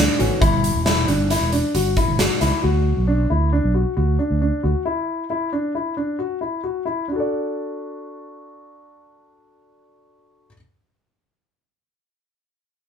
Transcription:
Already playing: grand piano D4
0.19 fretless electric bass A1, tine electric piano D3 B3 C#4, grand piano F#4, closed hi-hat
0.41 fretless electric bass G1, grand piano E4, kick, closed hi-hat
0.64 closed hi-hat
0.75 fretless electric bass E1
0.85 grand piano E4, snare, closed hi-hat
1.08 fretless electric bass G1, grand piano D4, closed hi-hat
1.30 grand piano E4, snare, closed hi-hat
1.41 fretless electric bass E1
1.52 grand piano D4, closed hi-hat
1.75 fretless electric bass G1, grand piano F#4, closed hi-hat
1.97 grand piano E4, kick, closed hi-hat
2.08 fretless electric bass G1
2.19 grand piano F#4, snare, closed hi-hat
2.41 fretless electric bass C#2, grand piano E4, snare, closed hi-hat
2.63 fretless electric bass D2, grand piano F#4
2.97 fretless electric bass B1
3.07 grand piano D4
3.30 fretless electric bass D2, grand piano E4
3.52 grand piano D4
3.64 fretless electric bass B1
3.74 grand piano F#4
3.97 fretless electric bass D2, grand piano F#4
4.19 grand piano D4
4.31 fretless electric bass D2
4.41 grand piano D4
4.63 fretless electric bass D2, grand piano F#4
4.85 grand piano E4
5.30 grand piano E4
5.52 grand piano D4
5.75 grand piano E4
5.97 grand piano D4
6.19 grand piano F#4
6.41 grand piano E4
6.64 grand piano F#4
6.85 grand piano E4
7.08 grand piano D4 F#4
7.16 grand piano A4 D5

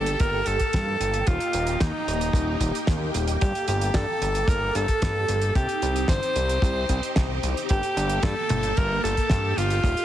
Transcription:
Already playing: analog synth bass G1, string machine A#3 G4 A4, alto saxophone A4
0.06 closed hi-hat
0.20 analog synth bass G1, alto saxophone A#4, kick, closed hi-hat
0.46 analog synth bass G1, alto saxophone A4, closed hi-hat
0.59 kick, closed hi-hat
0.73 analog synth bass G2, kick, snare, closed hi-hat
1.00 analog synth bass G1, closed hi-hat
1.14 closed hi-hat
1.27 analog synth bass D#1, string machine D#4 G4, alto saxophone F4, kick, closed hi-hat
1.40 closed hi-hat
1.53 analog synth bass D#1, closed hi-hat
1.67 closed hi-hat
1.80 analog synth bass D#2, alto saxophone D#4, kick, snare, closed hi-hat
2.07 analog synth bass D#1, closed hi-hat
2.21 closed hi-hat
2.33 analog synth bass D#1, kick, closed hi-hat
2.60 analog synth bass D#1, kick, closed hi-hat
2.75 closed hi-hat
2.87 analog synth bass D#2, kick, snare, closed hi-hat
3.14 analog synth bass D#1, closed hi-hat
3.28 closed hi-hat
3.41 analog synth bass G1, alto saxophone G4, string machine A4, kick, closed hi-hat
3.55 closed hi-hat
3.68 analog synth bass G1, alto saxophone G4, closed hi-hat
3.81 closed hi-hat
3.94 analog synth bass G2, alto saxophone A4, kick, snare, closed hi-hat
4.21 analog synth bass G1, closed hi-hat
4.35 closed hi-hat
4.48 analog synth bass G1, alto saxophone A#4, kick, closed hi-hat
4.75 analog synth bass G1, alto saxophone A4, closed hi-hat
4.88 kick, closed hi-hat
5.02 analog synth bass G2, kick, snare, closed hi-hat
5.28 analog synth bass G1, closed hi-hat
5.42 closed hi-hat
5.55 analog synth bass C2, string machine C4 D#4 G4, alto saxophone G4, kick, closed hi-hat
5.69 closed hi-hat
5.82 analog synth bass C2, closed hi-hat
5.96 closed hi-hat
6.08 analog synth bass G1, alto saxophone C5, kick, snare, closed hi-hat
6.23 closed hi-hat
6.36 analog synth bass C2, closed hi-hat
6.49 closed hi-hat
6.62 analog synth bass C2, kick, closed hi-hat
6.89 analog synth bass C2, kick, closed hi-hat
7.03 closed hi-hat
7.16 analog synth bass C2, kick, snare, closed hi-hat
7.43 analog synth bass C2, closed hi-hat
7.57 closed hi-hat
7.69 analog synth bass G1, string machine A#3 A4, alto saxophone G4, kick, closed hi-hat
7.83 closed hi-hat
7.97 analog synth bass G1, closed hi-hat
8.10 closed hi-hat
8.23 analog synth bass G2, alto saxophone A4, kick, snare, closed hi-hat
8.49 analog synth bass G1, closed hi-hat, high tom
8.63 closed hi-hat
8.77 analog synth bass G1, alto saxophone A#4, kick, closed hi-hat
9.04 analog synth bass G1, alto saxophone A4, closed hi-hat
9.17 kick, closed hi-hat
9.30 analog synth bass G2, kick, snare, closed hi-hat
9.57 analog synth bass G1, alto saxophone F4, closed hi-hat
9.70 closed hi-hat
9.84 analog synth bass D#1, string machine A#3 D#4, kick, closed hi-hat
9.97 closed hi-hat

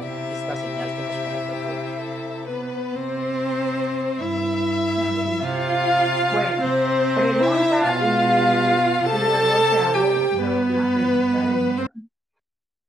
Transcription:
0.01 cello C3, viola E4, violin G4 E5
1.48 violin G4
1.98 violin A4
2.48 viola B3, violin B4
2.95 cello C3, viola C4, violin C5
4.20 cello G2, viola E4, violin E5
5.42 cello C3, viola F4, violin F5
6.61 cello C3, viola C4, violin C5
7.40 viola E4, violin E5
7.83 cello B2, viola F4, violin F5
9.05 cello C3, viola A4, violin A5
9.94 viola G4, violin G5
10.39 cello G2, viola B3, violin B4
11.77 viola C4, violin C5

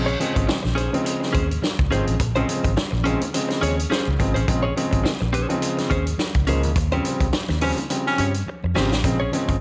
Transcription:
Already playing: fingered electric bass A#1
0.06 clean electric guitar C#4 G#4 C#5, closed hi-hat
0.19 upright piano C#3 F3 G#3 C4, muted clean electric guitar stroke, closed hi-hat, high conga
0.35 fingered electric bass G#1, muted clean electric guitar stroke, kick, closed hi-hat, high conga
0.47 muted clean electric guitar stroke, muted fingered electric bass stroke, snare, muted conga, high conga
0.63 fingered electric bass A#1, muted clean electric guitar stroke, snare, high conga
0.75 clean electric guitar C#4 G#4 C5, closed hi-hat, low conga
0.92 upright piano C#3 F3 G#3 C4, muted clean electric guitar stroke, closed hi-hat, low conga
1.05 muted clean electric guitar stroke, closed hi-hat
1.20 muted clean electric guitar stroke, snare, muted conga
1.33 fingered electric bass D#2, clean electric guitar C#4 G#4 C5, kick, closed hi-hat, high conga
1.49 muted clean electric guitar stroke, closed hi-hat
1.62 muted clean electric guitar stroke, snare, muted conga, high conga
1.79 fingered electric bass C#2, kick
1.91 fingered electric bass G#1, upright piano C#3 F3 G#3 C4, clean electric guitar C#4 G#4 C5, closed hi-hat, low conga
2.07 fingered electric bass A1, muted clean electric guitar stroke, closed hi-hat
2.20 fingered electric bass A#1, muted clean electric guitar stroke, kick, closed hi-hat, muted conga
2.36 upright piano C#3 F3 G#3 C4, clean electric guitar C#4 G#4 C5, closed hi-hat
2.48 muted clean electric guitar stroke, closed hi-hat, high conga
2.64 fingered electric bass G#1, muted clean electric guitar stroke, kick, closed hi-hat, high conga
2.77 muted clean electric guitar stroke, muted fingered electric bass stroke, snare, muted conga, high conga
2.91 fingered electric bass A#1, muted clean electric guitar stroke, high conga
3.04 upright piano C#3 F3 G#3 C4, clean electric guitar C#4 G#4 C5, closed hi-hat, low conga
3.21 muted clean electric guitar stroke, closed hi-hat, low conga
3.33 upright piano C#3 F3 G#3 C4, muted clean electric guitar stroke, closed hi-hat
3.49 muted clean electric guitar stroke, snare, closed hi-hat, muted conga
3.61 fingered electric bass D#2, clean electric guitar C#4 G#4 C#5, closed hi-hat, high conga
3.77 muted clean electric guitar stroke, closed hi-hat
3.90 clean electric guitar C#4 G#4 C5, snare, high conga
4.07 fingered electric bass C#2, muted conga
4.19 fingered electric bass G#1, upright piano C#3 F3 G#3 C4, muted clean electric guitar stroke, kick, closed hi-hat, low conga
4.34 fingered electric bass A1, clean electric guitar C#4 G#4 C5, closed hi-hat
4.47 fingered electric bass A#1, upright piano C#3 F3 G#3 C4, muted clean electric guitar stroke, kick, closed hi-hat, muted conga
4.63 clean electric guitar C#4 G#4 C#5, muted conga
4.75 upright piano C#3 F3 G#3 C4, muted clean electric guitar stroke, closed hi-hat, high conga
4.91 fingered electric bass G#1, muted clean electric guitar stroke, kick, closed hi-hat, high conga
5.04 muted clean electric guitar stroke, muted fingered electric bass stroke, snare, muted conga, high conga
5.21 fingered electric bass A#1, muted clean electric guitar stroke, muted conga, high conga
5.33 clean electric guitar C#4 G#4 C5, closed hi-hat, low conga
5.48 upright piano C#3 F3 G#3 C4, muted clean electric guitar stroke, closed hi-hat, low conga
5.62 muted clean electric guitar stroke, closed hi-hat, muted conga
5.77 muted clean electric guitar stroke, snare, closed hi-hat, muted conga
5.90 fingered electric bass D#2, clean electric guitar C#4 G#4 C5, kick, closed hi-hat, high conga
6.06 muted clean electric guitar stroke, closed hi-hat
6.18 muted clean electric guitar stroke, snare, muted conga, high conga
6.34 fingered electric bass C#2, kick, closed hi-hat, muted conga
6.47 fingered electric bass C#2, upright piano C#3 F3 G#3 A#3, clean electric guitar C#4 G#4 C5, closed hi-hat, low conga
6.63 fingered electric bass D2, muted clean electric guitar stroke, closed hi-hat
6.76 fingered electric bass D#2, muted clean electric guitar stroke, kick, closed hi-hat
6.91 upright piano C#3 F3 G3 C4, clean electric guitar C#4 G4 C5, closed hi-hat
7.04 muted clean electric guitar stroke, closed hi-hat, high conga
7.20 fingered electric bass C#2, muted clean electric guitar stroke, kick, closed hi-hat, high conga
7.33 muted clean electric guitar stroke, muted fingered electric bass stroke, snare, muted conga, high conga
7.49 fingered electric bass D#2, muted clean electric guitar stroke, snare, muted conga, high conga
7.61 upright piano C#3 F3 G3 C4, clean electric guitar C#4 G4 C5, baritone saxophone C#4, open hi-hat, low conga
7.77 muted clean electric guitar stroke, closed hi-hat, low conga
7.90 upright piano C#3 F3 G3 C4, muted clean electric guitar stroke, closed hi-hat
8.06 baritone saxophone C#4, snare
8.18 fingered electric bass G2, clean electric guitar C#4 G4 C#5, closed hi-hat, high conga
8.34 muted clean electric guitar stroke, closed hi-hat
8.46 muted clean electric guitar stroke, muted conga, high conga
8.62 fingered electric bass F2, muted clean electric guitar stroke, muted conga
8.74 fingered electric bass G#1, upright piano C#3 F3 G3 C4, clean electric guitar C#4 G4 C5, snare, low conga
8.92 fingered electric bass A1, muted clean electric guitar stroke, snare
9.04 fingered electric bass A#1, upright piano C#3 F3 G#3 C4, muted clean electric guitar stroke, kick, closed hi-hat
9.20 clean electric guitar C#4 G#4 C#5
9.32 upright piano C#3 F3 G#3 C4, muted clean electric guitar stroke, closed hi-hat, high conga
9.48 fingered electric bass G#1, muted clean electric guitar stroke, kick, closed hi-hat, high conga

